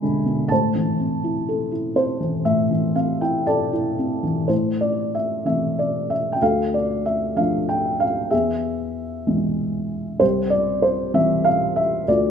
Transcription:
0.00 0.47 E2 medium
0.00 0.24 B2 soft
0.00 0.02 D3 soft
0.00 0.49 D3 soft
0.00 0.52 G#3 soft
0.00 0.47 B3 soft
0.00 0.46 G#4 medium
0.00 0.53 E5 medium
0.00 0.52 G#5 medium
0.00 0.50 B5 medium
0.26 0.49 B2 soft
0.48 2.44 A2 medium
0.48 1.95 C5 medium
0.48 3.42 A5 medium
0.75 2.19 E3 soft
1.00 1.94 C4 soft
1.24 1.70 E4 soft
1.49 3.44 A4 soft
1.72 3.20 E4 soft
1.95 2.94 C4 soft
1.95 2.42 C5 medium
2.20 2.69 E3 soft
2.45 4.45 A2 medium
2.45 2.92 E5 medium
2.71 4.22 E3 soft
2.95 3.97 C4 soft
2.95 3.19 F5 medium
3.21 3.71 E4 soft
3.21 3.45 G5 medium
3.46 4.45 A4 soft
3.46 4.51 D5 medium
3.46 4.44 A5 medium
3.73 4.46 E4 medium
3.98 4.47 C4 soft
4.23 4.47 E3 soft
4.48 6.37 A2 soft
4.48 6.37 E4 soft
4.48 4.78 C5 medium
4.81 5.14 D5 medium
5.15 5.45 E5 medium
5.45 6.38 E3 soft
5.45 6.38 A3 soft
5.45 6.38 C4 soft
5.45 5.79 E5 medium
5.79 6.11 D5 medium
6.10 6.33 E5 medium
6.32 6.40 G5 medium
6.41 8.28 D2 medium
6.41 8.29 A4 medium
6.41 6.74 F5 medium
6.74 7.03 D5 medium
7.06 7.38 E5 medium
7.36 8.29 F3 soft
7.36 8.29 A3 soft
7.36 8.29 D4 soft
7.36 7.67 F5 medium
7.69 8.02 G5 medium
8.00 8.33 F5 medium
8.31 10.16 E2 medium
8.31 10.16 G#4 medium
8.31 10.25 E5 medium
9.27 10.18 E3 soft
9.27 10.18 G#3 soft
9.27 10.18 B3 soft
10.19 12.04 C2 medium
10.19 12.03 G4 soft
10.19 10.52 C5 medium
10.50 10.83 D5 medium
10.82 11.15 C5 medium
11.14 12.05 E3 soft
11.14 12.05 G3 soft
11.14 12.05 C4 soft
11.14 11.46 E5 medium
11.45 11.77 F5 medium
11.76 12.08 E5 medium
12.08 12.30 D2 medium
12.08 12.30 F4 medium
12.08 12.30 D5 medium

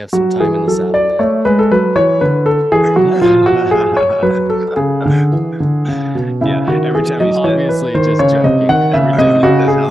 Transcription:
0.13 0.39 F#3 soft
0.13 0.40 F#4 medium
0.40 0.66 E3 soft
0.40 0.67 G#4 medium
0.67 1.05 F#3 soft
0.67 0.90 A4 medium
0.94 1.20 D5 medium
1.19 1.44 A3 medium
1.19 1.41 C#5 medium
1.45 1.70 G#3 soft
1.45 1.58 B4 medium
1.59 1.71 A4 medium
1.71 1.95 F#3 medium
1.71 1.92 B4 medium
1.96 2.20 E3 medium
1.96 2.21 C#5 medium
2.21 2.57 D3 soft
2.21 2.46 B4 medium
2.46 2.71 A4 medium
2.72 2.95 E3 medium
2.72 2.93 G#4 medium
2.96 3.20 F#3 medium
2.96 3.21 F#4 medium
3.21 3.94 F3 medium
3.21 3.42 F4 medium
3.46 3.71 F#4 medium
3.71 3.97 G#4 medium
3.97 4.23 C#5 medium
4.22 4.61 F#3 soft
4.22 4.45 B4 medium
4.50 4.73 A4 medium
4.76 5.03 C#3 soft
4.76 6.14 G#4 medium
5.05 5.31 D3 soft
5.32 5.58 E3 soft
5.60 5.86 D3 soft
5.88 6.13 C#3 soft
6.15 6.40 B2 soft
6.41 6.67 C#3 soft
6.41 6.64 E4 medium
6.67 6.93 D#3 soft
6.67 6.90 F#4 medium
6.95 7.19 E3 soft
6.95 7.16 G#4 medium
7.20 7.44 F#3 soft
7.20 7.41 D#5 medium
7.44 7.80 E3 medium
7.44 7.66 C#5 medium
7.69 7.91 B4 medium
7.94 8.18 D#3 medium
7.94 8.16 C5 medium
8.19 8.43 C#3 medium
8.19 8.41 C#5 medium
8.44 8.68 C3 soft
8.44 8.65 D#5 medium
8.69 8.93 D#3 medium
8.69 8.90 F#5 medium
8.93 9.17 C#3 medium
8.93 9.15 E5 medium
9.18 9.42 C3 medium
9.18 9.43 D#5 medium
9.43 9.79 C#3 medium
9.43 9.64 F#4 medium
9.68 9.89 G#4 medium

